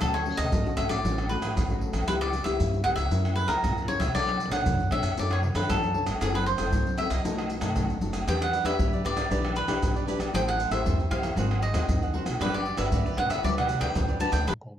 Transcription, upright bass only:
0.01 D2
0.38 D2
0.53 A1
0.90 A1
1.04 A1
1.42 A1
1.56 A1
1.93 A1
2.08 C#2
2.45 C#2
2.60 G2
2.97 C#2
3.11 F#2
3.48 C#2
3.62 C#2
4.00 C#2
4.14 B1
4.51 B1
4.66 F#2
5.03 F#2
5.18 F#2
5.55 F#2
5.70 F#2
6.07 G1
6.21 F#1
6.59 F#1
6.73 C2
7.10 C2
7.25 B1
7.61 F#2
7.77 A1
8.01 F#1
8.27 E2
8.64 E2
8.79 B1
9.17 B1
9.31 B1
9.68 B1
9.83 B1
10.19 B1
10.34 A1
10.71 A1
10.85 E2
11.22 E2
11.36 G#1
11.74 D#2
11.88 D#2
12.25 D#2
12.41 G1
12.78 G1
12.92 D2
13.30 D2
13.44 D2
13.81 D2
13.96 D2
14.33 D2
14.47 E1

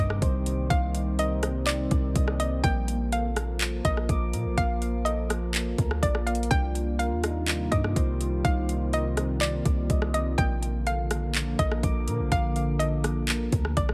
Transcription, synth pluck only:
Already playing: D#5
0.70 F5
1.19 D#5
1.66 D5
2.40 D#5
2.64 G5
3.13 F5
3.85 D#5
4.58 F5
5.05 D#5
6.03 D5
6.27 F5
6.51 G5
6.99 F5
7.72 D#5
8.45 F5
8.94 D#5
9.41 D5
10.14 D#5
10.38 G5
10.87 F5
11.59 D#5
12.32 F5
12.79 D#5
13.77 D5

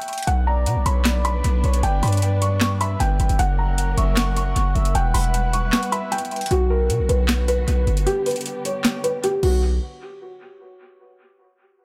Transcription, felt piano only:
Already playing: G5
0.27 F#5
0.47 A#5
0.86 B5
1.25 B5
1.83 G5
2.03 B5
2.42 C#6
2.81 B5
3.00 G5
3.39 F#5
3.59 A#5
3.97 C#6
4.37 C#6
4.95 G5
5.14 B5
5.53 C#6
5.92 B5
6.12 G5
6.51 F#4
6.70 A#4
7.09 B4
7.48 B4
8.06 G4
8.26 B4
8.65 C#5
9.04 B4
9.24 G4
9.43 F#4

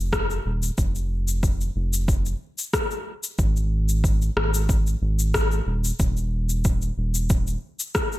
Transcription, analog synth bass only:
Already playing: F1
0.46 D#1
0.78 F1
1.76 F1
3.38 G#1
4.36 G#1
5.02 G#1
5.67 D#1
5.99 D#1
6.98 D#1

